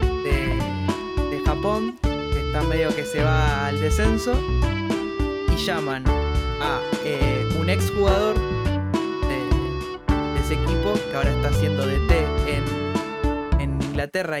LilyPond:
<<
  \new Staff \with { instrumentName = "Lead electric guitar" } { \time 7/8 \key d \major \tempo 4 = 104 fis'8 e'16. e'32 d'8 fis'4 fis'8. r16 | a'4 b'4 a'4. | g'8 fis'8 e'8 g'4 g'8. r16 | a'4 b'8.~ b'32 b'32 a'4 g'8 |
fis'4 d'8 fis'4 fis'8. r16 | a'4 b'4 a'8 b'8 g'8 | a'2~ a'8 r4 | }
  \new Staff \with { instrumentName = "Synth arpeggio sound" } { \time 7/8 \key d \major fis'4 d'8 e'8 d'8 e'4 | d'4 e'4 d'4 r8 | e'4 d'8 e'8 d'8 e'4 | d'4 e'4 d'4 r8 |
fis'4 d'8 e'8 d'8 e'4 | d'4 e'4 d'4 r8 | fis'4 d'8 e'8 d'8 e'4 | }
  \new Staff \with { instrumentName = "Grand piano" } { \time 7/8 \key d \major r2. r8 | r2. r8 | r2. r8 | <d d' fis' a'>2.~ <d d' fis' a'>8 |
<d d' fis' b'>2.~ <d d' fis' b'>8 | <d d' fis' g'>2.~ <d d' fis' g'>8 | <d d' e' fis'>2.~ <d d' e' fis'>8 | }
  \new Staff \with { instrumentName = "Upright bass" } { \clef bass \time 7/8 \key d \major d,16 r16 d16 a,,16 fis,8 r4 cis,8 r8 | d,8. b,,8 r8. b,,8 g,8. d,16~ | d,16 r16 d16 b,,16 g,8 r4 d,8 r8 | d,8. a,,8 r8. a,,8 fis,8. d,16~ |
d,16 r16 d16 a,,16 fis,8 r4 cis,8 r8 | d,8. b,,8 r8. b,,8 g,8. d,16 | d,8 d16 a,,16 fis,8 r4 cis,8 r8 | }
  \new DrumStaff \with { instrumentName = "Drums" } \drummode { \time 7/8 <hh bd>8 <hh bd>8 hh8 <hh sn>8 <hh bd>8 <hh bd>8 hh8 | <hh bd>8 <hh bd>8 hh8 <hh sn>8 <hh bd>8 <hh sn>8 hh8 | <hh bd>8 <hh bd sn>8 <hh sn>8 <hh sn>8 <hh bd>8 <hh bd>8 <hh sn>8 | <hh bd>8 <hh bd sn>8 hh8 <hh sn>8 <hh bd>8 hh8 <hh sn>8 |
<hh bd>8 <hh bd>8 hh8 <hh sn>8 <hh bd>8 <hh bd>8 <hh sn>8 | <hh bd>8 <hh bd>8 <hh sn>8 <hh sn>8 <hh bd>8 hh8 hh8 | <hh bd>8 <hh bd sn>8 <hh sn>8 <hh sn>8 <hh bd>8 <bd tommh>8 sn16 tomfh16 | }
>>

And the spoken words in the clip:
de, de Japón que está medio que se va al descenso y llaman a eh, un exjugador de, de ese equipo que ahora está haciendo DT en, en Inglaterra